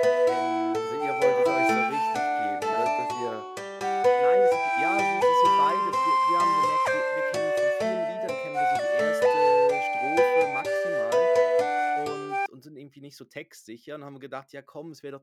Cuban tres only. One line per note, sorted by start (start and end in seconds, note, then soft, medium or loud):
0.03 0.27 B3 medium
0.27 0.73 E4 medium
0.75 1.20 A4 medium
1.22 1.44 B3 medium
1.45 1.68 E4 medium
1.69 2.14 A3 medium
2.16 2.61 D4 medium
2.62 2.85 A3 medium
2.86 3.09 D4 medium
3.10 3.55 F#4 medium
3.57 3.80 G3 medium
3.81 4.03 G3 medium
4.04 4.50 B3 medium
4.52 4.97 E4 medium
4.99 5.21 G3 medium
5.22 5.44 B3 medium
5.45 5.91 G3 medium
5.93 6.38 C4 medium
6.40 6.62 G3 medium
6.63 6.86 C4 medium
6.87 7.32 D4 medium
7.34 7.56 F#4 medium
7.57 7.80 F#4 medium
7.80 8.26 A3 medium
8.29 8.74 C4 medium
8.75 8.98 F#4 medium
8.99 9.21 A3 medium
9.22 9.68 B3 medium
9.69 10.15 D4 medium
10.17 10.40 B3 medium
10.41 10.63 D4 medium
10.65 11.10 G4 medium
11.12 11.34 B3 medium
11.36 11.58 B3 medium
11.59 12.04 D4 medium
12.06 12.46 G4 medium